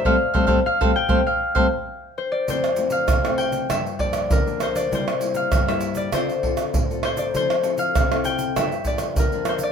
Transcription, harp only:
X:1
M:4/4
L:1/16
Q:1/4=99
K:F
V:1 name="Harp"
f4 f2 g2 f6 c d | c3 f3 g2 e2 d2 B2 c d | c3 f2 e2 d c6 c d | c3 f3 g2 e2 d2 B2 c d |]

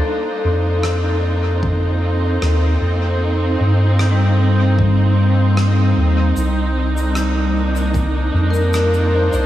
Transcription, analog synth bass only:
X:1
M:4/4
L:1/16
Q:1/4=76
K:Fmix
V:1 name="Analog synth bass" clef=bass
z2 F,,8- F,,2 E,,2 F,,2- | F,,2 G,,12 E,,2 | C,,8- C,,2 F,,4- F,, C,, |]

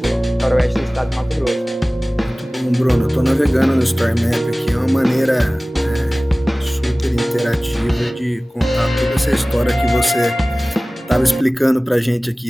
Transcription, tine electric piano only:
X:1
M:4/4
L:1/8
Q:"Swing 16ths" 1/4=84
K:Bbm
V:1 name="Tine electric piano"
[B,,B,Fcd]3 z [B,,B,Fc]3 z | [E,EFGB]3 z [E,EGB]3 z | [D,DFB]3 z [D,DFB]3 z | [B,,B,Dc]3 z4 [B,,B,Dc] |]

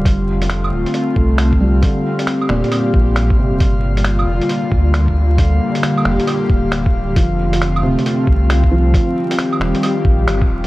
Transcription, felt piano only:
X:1
M:4/4
L:1/8
Q:"Swing 16ths" 1/4=135
K:Gm
V:1 name="Felt piano" clef=bass
[G,C] z4 A,2 G, | D,3 B,,4 C,- | C, z6 z | D,6 z2 |
F,3 C,4 F,- | F, z6 z |]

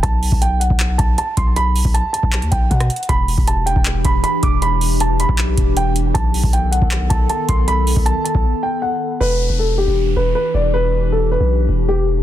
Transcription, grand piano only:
X:1
M:4/4
L:1/8
Q:1/4=157
K:Em
V:1 name="Grand piano"
a2 g f2 a a c' | b2 a a2 g f2 | b2 a g2 b b d' | b2 a b3 g z |
a2 g f2 a a c' | b2 a a2 g f2 | B2 A G2 B B d | B2 A B3 G z |]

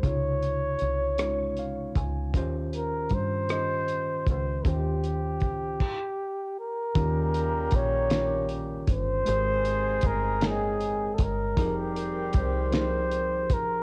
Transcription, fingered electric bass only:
X:1
M:6/8
L:1/8
Q:3/8=52
K:Ebmix
V:1 name="Fingered electric bass" clef=bass
D,,2 C,,3 D,, | E,,2 G,,3 D,, | E,,2 D,, z3 | E,,2 B,,,3 G,,, |
A,,,2 G,,,3 G,,, | F,,,2 C,,3 A,,, |]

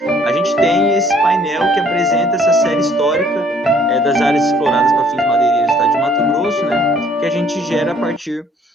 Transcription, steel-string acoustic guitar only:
X:1
M:4/4
L:1/16
Q:1/4=118
K:Gm
V:1 name="Steel-string acoustic guitar"
[G,,D,F,B,DG] [F,B,DG]2 [F,B,DG] [G,,D,F,B,DG]2 [F,CDA]3 [CDA]2 [CDA] [F,CDA] [CDA] [F,CDA] [CDA] | [G,,D,F,B,DB] [F,B,DB]2 [F,B,DB] [G,,D,F,B,DB]2 [F,B,DB]3 [F,B,DB]2 [F,B,DB] [B,,D,F,B,DB] [F,B,DB] [F,B,DB] [F,B,DB] | [G,,D,F,B,DG]3 [F,B,DG] [G,,D,F,B,DG]2 [F,CDA]3 [CDA]2 [CDA] [F,CDA] [CDA] [F,CDA] [CDA] | [G,,D,F,B,DG] [F,B,DG]2 [F,B,DG] [G,,D,F,B,DG]2 [F,B,DB]3 [F,B,DB]2 [F,B,DB] [B,,D,F,B,DB] [F,B,DB] [F,B,DB] [F,B,DB] |]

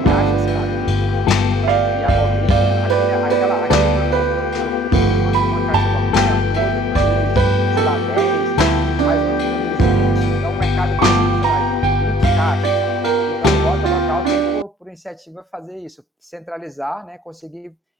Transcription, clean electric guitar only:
X:1
M:12/8
L:1/8
Q:3/8=49
K:Gmix
V:1 name="Clean electric guitar"
[G,B,FA] z2 [G,B,FA] z4 z [G,B,FA] z2 | z3 [G,B,FA] z4 z [G,B,FA] z2 | z3 [G,B,FA] z4 z [G,B,FA] z2 |]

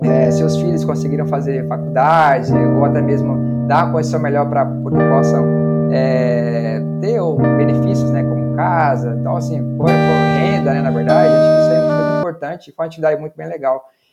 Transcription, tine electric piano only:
X:1
M:6/8
L:1/8
Q:3/8=49
K:Eb
V:1 name="Tine electric piano"
[E,B,Gd]6 | [C,B,Ed]6 | [E,B,Gd]6 | [C,B,Ed]6 |
[E,B,Gd]6 |]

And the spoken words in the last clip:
é, seus filhos conseguiram fazer faculdade, ou até mesmo dar uma condição melhor para que possam é, ter benefícios, né, como casa, então assim, for renda, né, na verdade, acho que isso é muito importante, foi uma atividade muito bem legal